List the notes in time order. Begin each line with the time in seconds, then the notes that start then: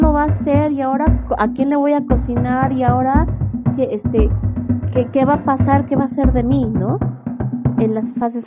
0.02 taiko, taiko high
0.28 taiko low-mid
0.40 taiko high
0.53 taiko low-mid, taiko high
0.93 taiko high
1.07 taiko, taiko low-mid, taiko high
1.45 taiko high
1.58 taiko high
1.99 taiko high
2.10 taiko, taiko low-mid, taiko mid, taiko high
2.36 taiko low-mid, taiko mid
2.50 taiko high
2.62 taiko low-mid, taiko mid, taiko high
2.88 taiko low-mid, taiko mid
3.01 taiko high
3.14 taiko, taiko low-mid, taiko mid, taiko high
3.28 taiko low-mid, taiko mid
3.41 taiko low-mid, taiko mid
3.53 taiko high
3.66 taiko low-mid, taiko mid, taiko high
4.04 taiko low-mid, taiko mid, taiko high
4.17 taiko, taiko low-mid, taiko high
4.30 taiko low-mid
4.43 taiko low-mid, taiko high
4.56 taiko low-mid, taiko high
4.69 taiko low-mid, taiko high
4.83 taiko low-mid
4.95 taiko low-mid, taiko high
5.22 taiko high
5.34 taiko low-mid
5.46 taiko high
5.60 taiko low-mid, taiko high
5.72 taiko low-mid, taiko high
5.99 taiko high
6.11 taiko high
6.24 taiko, taiko mid, taiko high
6.37 taiko mid
6.50 taiko mid, taiko high
6.63 taiko mid, taiko high
6.75 taiko mid, taiko high
6.89 taiko mid
7.01 taiko mid, taiko high
7.26 taiko high
7.40 taiko mid
7.53 taiko high
7.65 taiko mid, taiko high
7.77 taiko mid, taiko high
8.03 taiko high
8.16 taiko high